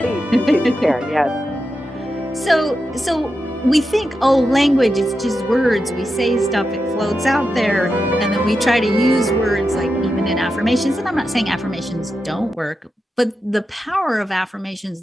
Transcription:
X:1
M:3/4
L:1/16
Q:1/4=130
K:C
V:1 name="Violin"
d8- d2 z2 | e4 g4 e4 | d12 | e8 d4 |
c4 B8 | A4 f4 d4 | e4 c4 B4 | c4 A4 B4 |
c8- c2 z2 |]
V:2 name="Cello"
D,8- D,2 z2 | C2 D2 E4 G2 E2 | F4 E4 D2 F2 | E4 G4 B4 |
A4 G4 E4 | F6 A2 B2 d2 | c2 B2 A4 G4 | C4 E2 F2 E2 D2 |
D4 C4 z4 |]
V:3 name="Grand piano"
(3G,,2 B,2 D2 (3B,2 D,2 B,2 (3D2 d2 D2 | C,, E D E G, c G, E c B c E | D,, G F G G, B G, G B A B G | C,, G F G G, c G, G c B c G |
E,, G F G G, c G, G c B c G | F,, D C D A, d A, D F,, D C D | E,, E D E G, c G, E D,, F E F | E,, E D E F,, D C D G,, F E F |
C,, E D E G, c G, E c B c E |]
V:4 name="Viola" clef=bass
B4 G2 B2 f2 g2 | C12 | B,12 | C12- |
C12 | A,4 G,2 F,2 G,4 | A,4 G,2 F,2 E,2 D,2 | E,2 G,2 A,4 G,4 |
G,8- G,2 z2 |]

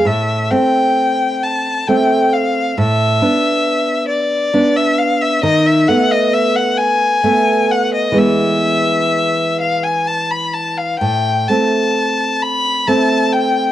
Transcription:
X:1
M:6/8
L:1/16
Q:3/8=44
K:Am
V:1 name="Violin"
e2 g4 a2 g2 f2 | e6 d3 e f e | ^d e ^f d e f ^g4 f d | e6 f ^g a b a f |
g2 a4 b2 a2 g2 |]
V:2 name="Nylon-string guitar"
A,,2 [A,C]6 [A,C]4 | A,,2 [B,D]6 [B,D]4 | ^D,2 [A,B,]6 [A,B,]4 | [E,^G,B,]12 |
A,,2 [A,C]6 [A,C]4 |]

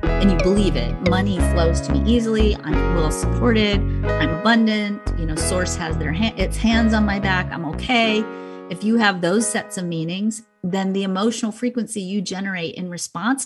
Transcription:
X:1
M:4/4
L:1/16
Q:1/4=90
K:F#mix
V:1 name="Synth pluck"
z2 c z3 B2 z8 | z16 | z16 | z16 |
z16 |]
V:2 name="Grand piano"
[E,B,Ge]8 [C,CEd]8 | [F,CGA]8 [G,GBd]8 | [E,B,Ge]8 [C,CEd]8 | [F,CGA]8 [G,GBd]8 |
[E,B,Ge]8 [C,CEd]8 |]
V:3 name="Analog synth bass" clef=bass
E,,,3 E,,,3 G,,,2 C,,3 C,,2 z B,,, z | F,,,3 A,,,3 F,,,2 G,,,2 z4 F,,,2 | E,,,3 E,,,3 G,,,2 C,,3 C,,2 z B,,, z | z16 |
z16 |]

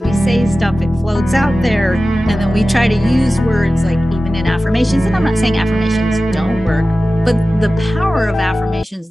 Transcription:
X:1
M:6/8
L:1/16
Q:3/8=54
K:Em
V:1 name="Grand piano"
z12 | z12 | z12 | z8 e g f2 |]
V:2 name="Grand piano"
E, E, E, E, E, E, B, E, E, E, E, E, | B,, E, E, E, E, E, B, E, E, E, E, E, | A, E A, E A, E A, E A, E A, E | E, E A, E A, E A, E A, E A, E |]
V:3 name="Cello" clef=bass
G,4 z2 F,4 A,2 | G,4 F,2 E,4 z2 | z2 F,2 A,2 A,4 F,2 | E,8- E,2 z2 |]
V:4 name="Fretless electric bass" clef=bass
E,,,12 | E,,,12 | A,,,12 | A,,,12 |]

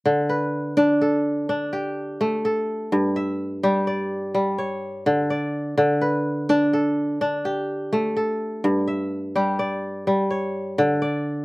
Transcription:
X:1
M:12/8
L:1/8
Q:3/8=84
K:Glyd
V:1 name="Kora"
z B2 D A3 G3 A2- | A e2 G d3 c3 d2- | d B2 D A3 G3 A2- | A e2 G d3 c3 d2 |]
V:2 name="Kora" clef=bass
D,2 z D2 z D2 z A,2 z | G,,2 z G,2 z G,2 z D,2 z | D,2 z D2 z D2 z A,2 z | G,,2 z G,2 z G,2 z D,2 z |]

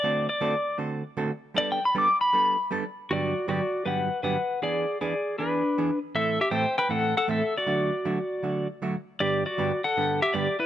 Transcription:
X:1
M:4/4
L:1/16
Q:"Swing" 1/4=157
K:G
V:1 name="Pedal steel guitar"
d2 d6 z8 | (3d2 g2 b2 d'2 b6 z4 | [Fd]4 [Fd]4 [Bf]4 [Bf]4 | [^Gd]4 [Gd]4 [DB]6 z2 |
[Ae]2 [Ge]2 [cg]2 [Bg]2 [Af]2 [Af]2 [Ae]2 [Fd]2- | [Fd]8- [Fd]2 z6 | [Gd]2 [Fd]4 [Af]4 [Ge]2 [Gd]2 [EB]2 |]
V:2 name="Hollow-body jazz guitar"
[D,A,CFA]2 z2 [D,A,CFA] z3 [D,A,CFA]2 z2 [D,A,CFA] z3 | [G,B,DA]2 z2 [G,B,DA] z3 [G,B,DA]2 z2 [G,B,DA] z3 | [G,,D,F,B,DG]2 z2 [G,,D,F,B,DG] z3 [G,,D,F,B,DG]2 z2 [G,,D,F,B,DG] z3 | [E,B,D^G]2 z2 [E,B,DG] z3 [E,B,DG]2 z2 [E,B,DG] z3 |
[A,,E,A,CEA]2 z2 [A,,E,A,CEA] z3 [A,,E,A,CEA]2 z2 [A,,E,A,CEA] z3 | [D,F,A,DF]2 z2 [D,F,A,DF] z3 [D,F,A,DF]2 z2 [D,F,A,DF] z3 | [G,,D,G,B,DG]2 z2 [G,,D,G,B,DG] z3 [G,,D,G,B,DG]2 z2 [G,,D,G,B,DG] z3 |]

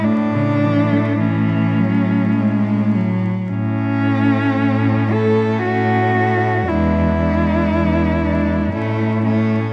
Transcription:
X:1
M:3/4
L:1/16
Q:1/4=56
K:A
V:1 name="Cello"
D4 C6 z2 | C6 A2 F4 | E8- E2 z2 |]
V:2 name="Cello"
A,8- A,2 z2 | z2 C4 C4 C2 | D2 D4 D2 C2 C2 |]
V:3 name="Cello" clef=bass
A,, C, E, A, E,2 F,2 G,2 F,2 | z2 A,4 A,4 A,2 | G,2 G,4 G,2 A,2 A,2 |]
V:4 name="Cello" clef=bass
A,,12 | A,,4 A,,4 A,,4 | E,,4 E,,4 A,,4 |]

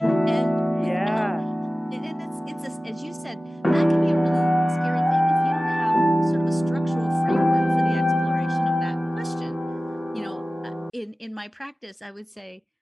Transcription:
X:1
M:4/4
L:1/8
Q:1/4=66
K:Em
V:1 name="Soft synth lead"
e3 z4 z | z f2 g a2 z g- | g6- g z |]
V:2 name="Grand piano"
[E,A,B,DF]8 | [E,,G,B,DE]4- [E,,G,B,DE] [E,,G,B,DE]3 | [E,,G,B,CE]8 |]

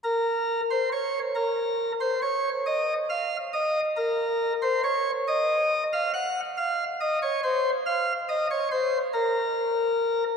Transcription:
X:1
M:12/8
L:1/16
Q:3/8=46
K:Bbm
V:1 name="Pipe organ"
B3 c d2 B3 c d2 e2 f2 e2 B3 c d2 | e3 f g2 f2 e d c2 f2 e d c2 B6 |]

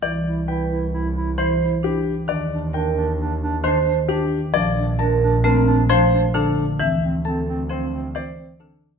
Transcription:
X:1
M:5/4
L:1/8
Q:1/4=133
K:C
V:1 name="Grand piano"
d z g z3 c z G z | d z g z3 c z G z | d z a z _B z c z A z | e z a z c z d z A z |]
V:2 name="Vibraphone"
z2 B z3 c z D z | z2 _B z3 c z D z | z2 _B z C z c z D z | z2 A z C z c z D z |]
V:3 name="Clarinet"
E E E E E E E E E z | D D D D D D D D D z | D D D D D D D D D z | C C C C C C C C C z |]
V:4 name="Marimba" clef=bass
E, z4 z E, z3 | _E, z4 z E, z3 | F, z3 A, z F, z D, z | E, z3 F, z E, z D, z |]
V:5 name="Double bass" clef=bass
C,,8- C,,2 | _E,,8- E,,2 | _B,,,8- B,,,2 | D,,8- D,,2 |]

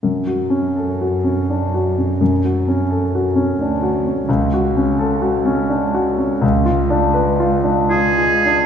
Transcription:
X:1
M:3/4
L:1/8
Q:1/4=84
K:F#m
V:1 name="Oboe"
z6 | z6 | z6 | z4 G2 |]
V:2 name="Grand piano"
(3F,, F C (3A F C (3D F C | (3F,, F C (3A F C (3D F C | (3C,, F C (3A F C (3D F C | (3C,, ^E D (3B E D (3E E D |]
V:3 name="French horn section" clef=bass
z6 | z6 | z6 | z4 G,2 |]
V:4 name="Cello section" clef=bass
F,,6- | F,,4 D,,2 | C,,6 | C,,4- C,, z |]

